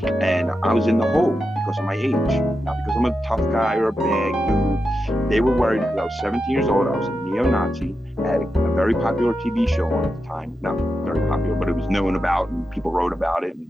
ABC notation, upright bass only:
X:1
M:3/4
L:1/8
Q:"Swing" 1/4=162
K:Ab
V:1 name="Upright bass" clef=bass
_G,,6 | A,,6 | D,,6 | E,,6 |
A,,,6 | E,,6 | B,,,4 E,,2 | =B,,,4 E,,2 |
B,,,4 ^D,,2 | =B,,,4 E,,2 | A,,,6- | A,,,6 |]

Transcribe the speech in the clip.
And I was in the hole because of my age, not because I'm a tough guy or a bad dude. They were worried because I was 17 years old. I was a neo-Nazi, had a, a very popular TV show on at the time, not very popular, but it was known about and people wrote about it and it